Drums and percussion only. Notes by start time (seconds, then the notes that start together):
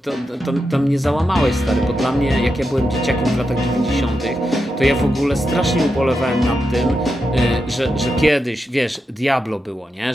0.09 snare
0.40 high tom
0.56 high tom
0.72 mid tom
1.04 floor tom
1.20 floor tom
1.35 kick, crash
1.53 snare
1.67 closed hi-hat
1.83 kick
1.99 snare, closed hi-hat
2.30 kick, closed hi-hat
2.46 kick
2.62 closed hi-hat
2.78 kick
2.94 closed hi-hat
3.10 kick
3.25 snare, closed hi-hat
3.57 snare, open hi-hat
3.88 closed hi-hat
4.06 snare
4.20 closed hi-hat
4.52 snare, closed hi-hat
4.83 kick, closed hi-hat
4.99 kick
5.15 closed hi-hat
5.31 kick
5.47 closed hi-hat
5.63 kick
5.78 snare, closed hi-hat
6.10 open hi-hat
6.42 kick, closed hi-hat
6.59 snare
6.74 closed hi-hat
6.90 kick
7.05 snare, closed hi-hat
7.37 kick, closed hi-hat
7.53 kick
7.69 closed hi-hat
7.85 kick
8.02 closed hi-hat
8.17 kick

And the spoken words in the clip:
To, to, to mnie załamałeś, stary, bo dla mnie, jak ja byłem dzieciakiem w latach 90., to ja w ogóle strasznie ubolewałem nad tym, y, że, że kiedyś, wiesz, Diablo było, nie?